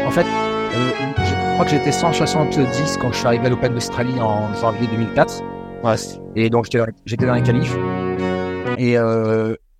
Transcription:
Already playing: A1 C#3 A3 C#4 C#5
0.20 C#3 A3 A4
0.68 E4 E5
0.92 G#4 G#5
1.17 F#1 F#2 C#3 A#3 F#4 F#5
2.62 C#4 C#5
3.11 C#3 A#3 A#4
3.87 A#3 A#4
4.12 F#1 C#3 A#3 A#4
7.19 D#2 B2 D#3 D#4
7.67 F#2 F#3 F#4
8.16 F#2 F#3 F#4
8.64 B2 B3 B4

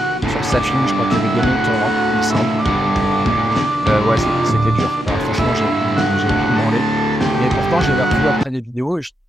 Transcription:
Already playing: F#4
0.22 D2 A2 D3, kick
0.50 D2 D4, kick, open hi-hat
0.54 A2 D3
0.83 G2 D3 G3
1.11 E4, snare, open hi-hat
1.39 F#4
1.43 D2 A2 D3, kick
1.73 open hi-hat
1.85 F#4
2.30 E4
2.35 snare, open hi-hat
2.59 D4
2.65 G2 D3 G3, kick
2.96 kick, open hi-hat
3.25 D2 A2 D3, kick
3.56 muted distorted electric guitar stroke, snare, open hi-hat
3.86 C3 G3 C4, kick
4.16 F2 C3 F3, kick, open hi-hat
4.47 D2 A2
4.78 snare, open hi-hat
5.07 D2 A2 D3, kick
5.38 D2 A2 D3 E4, kick, open hi-hat
5.68 G2 D3 G3
5.96 F#4, snare, open hi-hat
6.29 D2 A2 D3, kick
6.56 A4, open hi-hat
6.72 A4
7.21 G4, snare, open hi-hat
7.51 G2 D3 G3, kick
7.79 F#4, kick, open hi-hat
8.11 D2 A2 D3, kick
8.39 A4

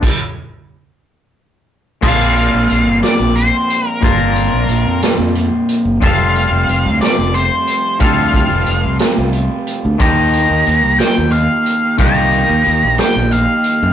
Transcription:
0.03 kick, crash
2.01 A#1 A#2 F3 A#3 C4 F4 F5, kick, crash
2.37 closed hi-hat
2.54 A#1
2.70 A#1, closed hi-hat
2.87 G1
3.03 D5, snare, closed hi-hat
3.20 A#1
3.36 C5, closed hi-hat
3.70 closed hi-hat
3.88 A#4
4.01 G1 A#2 F3 A#3 C4 F4 A#4, kick, closed hi-hat
4.36 closed hi-hat
4.53 A#1
4.69 A#1, closed hi-hat
4.86 F2
5.02 snare, closed hi-hat
5.19 F2
5.35 closed hi-hat
5.69 closed hi-hat
5.85 F#1
6.00 F1 F2 C3 F3 G3 A3 C4 F4 A4 F5, kick, closed hi-hat
6.36 closed hi-hat
6.51 F1
6.68 F1, closed hi-hat
6.85 D2
7.01 D5, snare, closed hi-hat
7.18 F1
7.34 C5, closed hi-hat
7.67 closed hi-hat
7.99 D2 F2 C3 F3 G3 C4 F4 A4 F5, kick, closed hi-hat
8.03 A3
8.34 kick, closed hi-hat
8.51 F1
8.66 F1, closed hi-hat
8.84 C2
8.99 snare, closed hi-hat
9.18 C2
9.33 closed hi-hat
9.67 closed hi-hat
9.85 D2
9.98 D#2 D#3 F3 A#3 D#4 G4 A#5, kick, closed hi-hat
10.33 closed hi-hat
10.50 D#2
10.67 D#2, closed hi-hat
10.84 C2
10.99 G5, snare, closed hi-hat
11.18 D#2
11.32 F5, closed hi-hat
11.66 closed hi-hat
11.98 C2 D#3 F3 A#3 D#4 G4 A#5, kick, closed hi-hat
12.32 closed hi-hat
12.50 D#2
12.65 D#2, closed hi-hat
12.83 A#1
12.98 G5, snare, closed hi-hat
13.16 A#1
13.32 F5, closed hi-hat
13.64 closed hi-hat
13.83 F#2

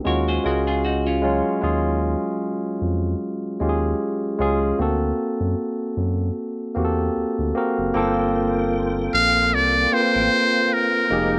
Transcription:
0.04 D#2 G#3 C#4 F4 F#4 A#4 C#5
0.28 G#4 C5
0.44 C#2 G#3 C#4 F4 F#4 G#4 A#4
0.67 F4 G#4
0.85 D#4 F#4
1.07 C#4 F4
1.22 F#3 G#3 C#4 F4
1.62 D#2 G#3 C#4 F4 G#4
2.82 F2
3.60 D#2 G#3 C#4 F4 G4
3.69 G#4
4.39 C#2 G#3 C#4 F4 G#4
4.79 D2 A#3 C4 F#4 A4
5.40 F#2
5.97 F#2
6.75 E2 A#3 C4 F#4 G4
6.85 A4
7.16 D2
7.39 D2
7.55 A#3 C4 F#4 A#4
7.78 F#1
7.94 G1 A#3 C4 F4 A4 G5
9.14 A#1 F5
9.53 C2 D5
9.92 A#3 C4 F4 B4 C5
10.01 C5
10.15 A1
10.73 A#4
11.10 F1 F3 G#3 A#3 D#4 G4 G#4 A#4

